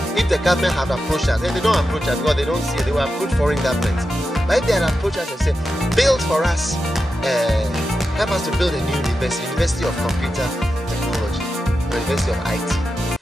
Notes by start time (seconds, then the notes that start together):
Already playing: F3 A#3 D#4 G4 D5 G5 A#5 D6
0.07 closed hi-hat, shaker
0.18 A#4, kick, clap, closed hi-hat, shaker
0.32 D#4, closed hi-hat, shaker
0.45 D#2, open hi-hat
0.58 A#4, closed hi-hat, shaker
0.71 G4, kick, clap, closed hi-hat, shaker
0.85 A#1, closed hi-hat, shaker
0.96 A#4, open hi-hat
1.11 D#4, closed hi-hat, shaker
1.22 A#1 F3 A#3 C4 D4 A4 A5 D6, kick, closed hi-hat, shaker
1.37 closed hi-hat, shaker
1.49 A#2, clap, open hi-hat
1.63 F2 D4, closed hi-hat, shaker
1.75 kick, clap, closed hi-hat, shaker
1.90 A#3, shaker
2.00 A#1 F3 A#3 C4 D4 F4 A#4, open hi-hat
2.16 closed hi-hat, shaker
2.27 F4, kick, closed hi-hat, shaker
2.42 A#3, closed hi-hat, shaker
2.54 A#1, open hi-hat
2.68 F4, closed hi-hat, shaker
2.79 D4, kick, clap, closed hi-hat, shaker
2.93 F1, closed hi-hat, shaker
3.05 F4, open hi-hat
3.20 A#3, closed hi-hat, shaker
3.31 A#1 F3 A#3 C4 D4 A4, kick, closed hi-hat, shaker
3.46 closed hi-hat, shaker
3.58 A#2, clap, open hi-hat
3.72 F2 D4, closed hi-hat, shaker
3.84 kick, clap, closed hi-hat, shaker
3.98 A#3, shaker
4.10 A#1 F3 A#3 C4 D4 F4 A4, open hi-hat
4.24 closed hi-hat, shaker
4.36 F4, kick, clap, closed hi-hat, shaker
4.50 A#3, closed hi-hat, shaker
4.62 A#1 F3 A#3 C4 D4 A4 A#4, open hi-hat
4.76 F4, closed hi-hat, shaker
4.88 A#3, kick, clap, closed hi-hat, shaker
5.03 F1, closed hi-hat, shaker
5.14 D4, open hi-hat
5.28 A#4, closed hi-hat, shaker
5.40 D#2 F3 A#3 D#4 G4 D5 G5 A#5 D6, kick, closed hi-hat, shaker
5.55 closed hi-hat, shaker
5.66 D#3, clap, open hi-hat
5.81 A#1 A4, closed hi-hat, shaker
5.92 kick, clap, closed hi-hat, shaker
6.07 D#4, shaker
6.18 D#2 F3 A#3 D#4 A#4 D5, open hi-hat
6.34 closed hi-hat, shaker
6.45 A#4, kick, closed hi-hat, shaker
6.58 D#4, closed hi-hat, shaker
6.71 D#2, open hi-hat
6.85 A#4, closed hi-hat, shaker
6.97 G4, kick, clap, closed hi-hat, shaker
7.12 A#1, closed hi-hat, shaker
7.23 A#4, open hi-hat
7.37 D#4, closed hi-hat, shaker
7.48 D#2 F3 A#3 D#4 G4 D5, kick, closed hi-hat, shaker
7.64 closed hi-hat, shaker
7.75 D#3, clap, open hi-hat
7.89 A#1 A4, closed hi-hat, shaker
8.01 kick, clap, closed hi-hat, shaker
8.16 D#4, shaker
8.27 D#2 F3 A#3 D#4 G4 A#4 D5, open hi-hat
8.41 closed hi-hat, shaker
8.53 A#4, kick, clap, closed hi-hat, shaker
8.67 D#4, closed hi-hat, shaker
8.79 D#2, open hi-hat
8.93 A#4, closed hi-hat, shaker
9.05 G4, kick, clap, closed hi-hat, shaker
9.20 A#1, closed hi-hat, shaker
9.31 A#4, open hi-hat
9.45 D#4, closed hi-hat, shaker
9.57 A#1 F3 A#3 C4 D4 A4 A5 D6, kick, closed hi-hat, shaker
9.72 closed hi-hat, shaker
9.83 A#2, clap, open hi-hat
9.98 F2 D4, closed hi-hat, shaker
10.10 kick, clap, closed hi-hat, shaker
10.24 A#3, shaker
10.35 A#1 F3 A#3 C4 D4 F4 A#4, open hi-hat
10.51 closed hi-hat, shaker
10.62 F4, kick, closed hi-hat, shaker
10.76 A#3, closed hi-hat, shaker
10.87 A#1, open hi-hat
11.02 F4, closed hi-hat, shaker
11.14 D4, kick, clap, closed hi-hat, shaker
11.28 F1, closed hi-hat, shaker
11.40 F4, open hi-hat
11.54 A#3, closed hi-hat, shaker
11.66 A#1 F3 A#3 C4 D4 A4, kick, closed hi-hat, shaker
11.80 closed hi-hat, shaker
11.93 A#2, clap, open hi-hat
12.06 F2 D4, closed hi-hat, shaker
12.18 kick, clap, closed hi-hat, shaker
12.33 A#3, closed hi-hat, shaker
12.44 A#1 F3 A#3 C4 D4 F4 A4, open hi-hat
12.59 closed hi-hat, shaker
12.70 F4, kick, clap, closed hi-hat, shaker
12.85 A#3, closed hi-hat, shaker
12.97 A#1, open hi-hat
13.11 F4, closed hi-hat, shaker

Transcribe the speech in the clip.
if the government have approached us, and they don't approach us because they don't see it, they will approach foreign governments. But if they had approached us and said, build for us, uh, help us to build a new university, University of Computer Technology, or University of IT,